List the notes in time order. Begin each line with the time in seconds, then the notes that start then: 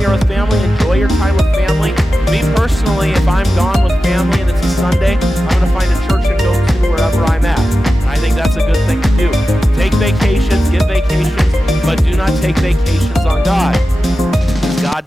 Already playing: C3 D#3 G#3 C4 D5
0.06 G#2 G#3 C4 D#4 G#4 C5
0.21 G#1, muted clean electric guitar stroke, kick, closed hi-hat
0.36 A#3
0.51 G#2 G#3 A#3 C4 D#4 G#4 C5, open hi-hat
0.65 G#2
0.80 G#2 G#3 C4 D#4 G#4 C5, kick, snare, clap, closed hi-hat
0.95 C4
1.09 D#2 D#3 G3 A#3 D4 D#4 G4 A#4, muted clean electric guitar stroke, open hi-hat
1.24 D4
1.39 D#4 D#5, kick, closed hi-hat, shaker
1.54 D5, shaker
1.68 D#3 A#4, muted clean electric guitar stroke, open hi-hat, shaker
1.83 F4, shaker
1.98 D#2 A#3 D4 D#4 G4 A#4, kick, snare, clap, closed hi-hat, shaker
2.13 C5, shaker
2.27 D#3 F4 D5, open hi-hat, shaker
2.42 D#3 A#3 D4 D#4 G4 A#4, shaker
2.57 D#2, muted clean electric guitar stroke, kick, closed hi-hat, shaker
2.71 D#4, shaker
2.86 D#3 A#3 D4 D#4 G4 A#4, open hi-hat, shaker
3.01 D#3, shaker
3.15 D#3 A#3 C4 D4 D#4 G4 A#4, kick, snare, clap, closed hi-hat, shaker
3.30 shaker
3.45 F#2, muted clean electric guitar stroke, open hi-hat, shaker
3.60 A#3, shaker
3.74 F2 G#3 C4 D#4 F4 G#4 C5 F5, kick, closed hi-hat, shaker
3.89 D#5, shaker
4.04 F3 C5, muted clean electric guitar stroke, open hi-hat, shaker
4.18 C4, shaker
4.33 F2 C4 D#4 F4 G#4 C5 D5, kick, snare, clap, closed hi-hat, shaker
4.48 shaker
4.63 F3 C4, open hi-hat, shaker
4.77 F3 C4 D#4 F4 G#4 C5, shaker
4.92 F2 C5, muted clean electric guitar stroke, kick, closed hi-hat, shaker
5.07 A#3, shaker
5.21 F3 A#3 C4 D#4 F4 G#4 C5, open hi-hat, shaker
5.36 F3, shaker
5.51 F3 C4 D#4 F4 G#4 C5, kick, snare, clap, closed hi-hat, shaker
5.66 C4, shaker
5.80 G#1, muted clean electric guitar stroke, open hi-hat, shaker
5.95 D#4, shaker
6.09 G1 A#3 D4 F4 G4 A#4 F5, kick, closed hi-hat, shaker
6.25 D5, shaker
6.39 G2 A#4, muted clean electric guitar stroke, open hi-hat, shaker
6.54 F4, shaker
6.68 G1 A#3 D4 F4 G4 C5, kick, snare, clap, closed hi-hat, shaker
6.83 C5, shaker
6.98 G2 F4 D5, open hi-hat, shaker
7.12 G2 A#3 D4 F4 G4 A#4, shaker
7.27 G1, muted clean electric guitar stroke, kick, closed hi-hat, shaker
7.42 D4, shaker
7.57 G2 A#3 D4 F4 G4 A#4, open hi-hat, shaker
7.71 G2, shaker
7.86 G2 A#3 C4 D4 F4 G4 A#4, kick, snare, clap, closed hi-hat, shaker
8.01 shaker
8.15 A1, muted clean electric guitar stroke, open hi-hat, shaker
8.30 A#3, shaker
8.45 G#1 C3 D#3 G#3 C4 D#4 G#4 C5 D#5, kick, closed hi-hat, shaker
8.60 D5, shaker
8.74 G#2 A#4, muted clean electric guitar stroke, open hi-hat, shaker
8.89 C4, shaker
9.04 G#1 G#3 C4 D#4 G#4 C5, kick, snare, clap, closed hi-hat, shaker
9.19 C5, shaker
9.33 G#2 C4 D5, open hi-hat, shaker
9.48 G#2 G#3 C4 D#4 G#4 C5, shaker
9.63 G#1, muted clean electric guitar stroke, kick, closed hi-hat, shaker
9.77 A#3, shaker
9.92 G#2 G#3 A#3 C4 D#4 G#4 C5, open hi-hat, shaker
10.07 G#2, shaker
10.21 G#2 G#3 C4 D#4 G#4 A#4, kick, snare, clap, closed hi-hat, shaker
10.36 C4, shaker
10.51 D#2 D#3 G3 A#3 D4 D#4 G4 A#4, muted clean electric guitar stroke, open hi-hat, shaker
10.65 D4, shaker
10.80 D#4 D#5, kick, closed hi-hat, shaker
10.95 D5, shaker
11.10 D#3 A#4, muted clean electric guitar stroke, open hi-hat, shaker
11.24 F4, shaker
11.39 D#2 A#3 D4 D#4 G4 A#4, kick, snare, clap, closed hi-hat, shaker
11.54 C5, shaker
11.68 D#3 F4 D5, open hi-hat, shaker
11.83 D#3 A#3 D4 D#4 G4 A#4, shaker
11.98 D#2, kick, closed hi-hat, shaker
12.13 D#4, shaker
12.27 D#3 A#3 D4 D#4 G4 C5, open hi-hat, shaker
12.42 D#3, shaker
12.57 D#3 A#3 C4 D4 D#4 G4 A#4, kick, snare, clap, closed hi-hat, shaker
12.72 shaker
12.86 F#2, muted clean electric guitar stroke, open hi-hat, shaker
13.01 A#3, shaker
13.15 F2 G#3 C4 D#4 F4 G#4 C5 F5, kick, closed hi-hat, shaker
13.30 D5, shaker
13.45 F3, muted clean electric guitar stroke, open hi-hat, shaker
13.60 C4, shaker
13.74 F2 C4 D#4 F4 G#4 C5 D#5, kick, snare, clap, closed hi-hat, shaker
13.89 shaker
14.04 F3 C4, open hi-hat, shaker
14.18 F3 C4 D#4 F4 G#4 C5, shaker
14.33 F2 D#5, kick, snare, closed hi-hat, shaker
14.41 snare
14.48 A#3, snare, shaker
14.55 snare
14.62 F3 A#3 C4 D#4 F4 G#4 C5, snare, open hi-hat, shaker
14.70 snare
14.77 F3, snare, shaker
14.85 snare